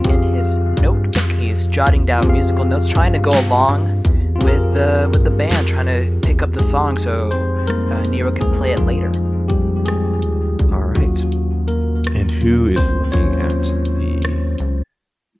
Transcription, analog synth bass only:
0.05 F2
0.78 G2
1.15 F2
1.87 E2
2.23 F2
2.96 G2
3.68 G2
4.05 E2
4.41 F2
5.14 G2
5.50 F2
6.24 E2
6.60 F2
8.41 E2
8.77 F2
10.23 D#2
10.60 D2
10.96 D#2
12.78 D2
13.14 D#2
14.60 C#2

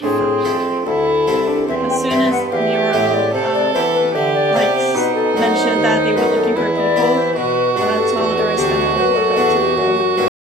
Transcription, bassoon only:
0.02 A2
0.45 F2
0.86 D2
1.27 C2
1.69 E2
2.11 G2
2.52 E2
2.93 A2
3.34 C3
3.75 E3
4.15 D3
4.55 C3
4.95 B2
5.35 F#2
5.76 D#2
6.16 F#2
6.56 E2
6.96 E3
7.37 B2
7.77 G2
8.17 E2
8.57 D2
8.97 F#2
9.37 E2
9.77 F#2
10.17 G2

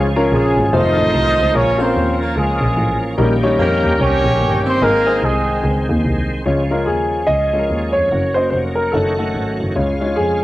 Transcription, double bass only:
Already playing: C#2
0.32 A#1
0.57 G#1
0.73 F1
0.98 A1
1.14 C2
1.39 C#2
1.55 A#1
1.96 D#2
2.36 C#2
2.61 A#1
2.77 A1
3.18 A#1
3.58 F2
3.84 D#2
4.00 C2
4.25 A#1
4.41 G1
4.82 G#1
5.22 C2
5.64 C#2
5.89 D#2
6.05 C2
6.46 C#2
6.87 D#2
7.28 C#2
7.70 D#2
7.95 F2
8.12 F#1
8.52 F1
8.94 F#1
9.35 G#1
9.60 F#1
9.76 C#2
10.18 F2

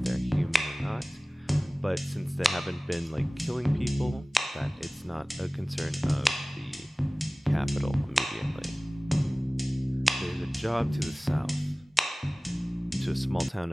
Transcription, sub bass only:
Already playing: B1
0.80 G1
1.02 E1
1.49 F#1
2.92 A1
3.18 A1
3.40 C#2
3.65 C#2
4.83 E1
5.31 F#1
6.74 G#1
6.99 G#1
7.21 C#2
7.47 C#2
8.42 A1
8.64 A1
9.11 C2
10.54 D2
10.80 D2
11.02 G1
11.28 G1
12.45 A#1
12.92 C2

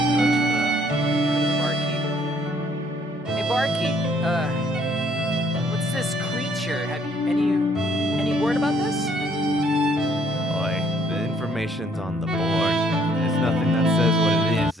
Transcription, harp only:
Already playing: B2 F#3 A3 D4
0.16 A3
0.90 D3
1.27 A3
1.64 F#4
2.04 A4
2.46 F#4
3.27 A2
3.67 E3
4.07 A3
4.43 E4
4.80 C4
5.16 E3
5.55 B2
5.94 F#3
6.32 B3
6.70 F#4
7.04 D4
7.39 F#3
7.75 G2
8.12 D3
8.49 B3
8.84 G4
9.21 D4
9.58 D3
9.96 A2
10.34 E3
10.72 G3
11.11 E4
11.52 C4
11.93 E3
12.32 A2
12.52 E3
12.71 A3
12.89 E3
13.08 A3
13.27 E3
13.47 A2
13.66 E3
13.84 A3
14.03 E3
14.22 A3
14.40 E3
14.57 D2

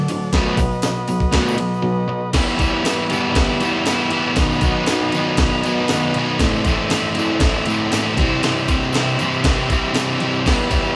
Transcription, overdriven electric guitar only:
0.10 D3 F#3
0.35 B2 F#3 A3
0.60 B2 F#3
0.84 B2 F#3
1.09 B2 F#3
1.32 B2 F#3 A3
1.57 B2 F#3
1.82 B2 F#3
2.08 B2 F#3
2.33 E3 G3 B3 E4
2.58 E3 G3 B3 E4
2.84 E3 G3 B3 E4
3.10 E3 G3 B3 E4
3.34 E3 G3 B3 E4
3.60 E3 G3 B3 E4
3.87 E3 G3 B3 E4
4.10 E3 G3 B3 E4
4.36 B2 D#3 F#3 B3 D#4
4.61 B2 D#3 F#3 B3 D#4
4.87 B2 D#3 F#3 B3 D#4
5.13 B2 D#3 F#3 B3 D#4
5.38 B2 D#3 F#3 B3 D#4
5.63 B2 D#3 F#3 B3 D#4
5.90 B2 D#3 F#3 B3 D#4
6.15 B2 D#3 F#3 B3 D#4
6.40 A2 E3 A3 C4 E4
6.66 A2 E3 A3 C4 E4
6.90 A2 E3 A3 C4 E4
7.14 A2 E3 A3 C4 E4
7.40 A2 E3 A3 C4 E4
7.65 A2 E3 A3 C4 E4
7.92 A2 E3 A3 C4 E4
8.18 C3 E3 G3 C4 E4
8.42 C3 E3 G3 C4 E4
8.67 C3 E3 G3 C4 E4
8.94 C3 E3 G3 C4 E4
9.19 C3 E3 G3 C4 E4
9.45 C3 E3 G3 C4 E4
9.70 C3 E3 G3 C4 E4
9.94 C3 E3 G3 C4 E4
10.20 C3 E3 G3 C4 E4
10.46 E3 G3 B3 E4
10.70 E3 G3 B3 E4

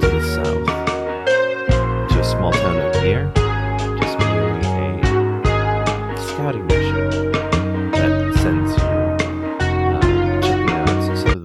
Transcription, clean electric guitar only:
0.01 A#3 C#4 F#4 A#4
0.66 C#4 F#4 A#4
1.07 C#4 F#4 A#4
1.67 A#3 C#4 F#4 A#4
2.10 A#3 C#4 F#4 A#4
2.75 C#4 F#4 A#4
3.35 G#3 C#4 F#4 A#4
4.00 C#4 F#4 A#4
4.41 C#4 F#4 A#4
5.02 G#3 C#4 F#4 A#4
5.42 G#3 C#4 F#4 A#4
6.09 C#4 F#4 A#4
6.69 F#3 C#4 D#4 A#4
7.32 C#4 D#4 A#4
7.74 C#4 D#4 A#4
8.35 F#3 C#4 D#4 A#4
8.77 F#3 C#4 D#4 A#4
9.43 C#4 D#4 A#4
10.02 F#3 C#4 D#4 A#4
10.66 C#4 D#4 A#4
11.08 C#4 D#4 A#4

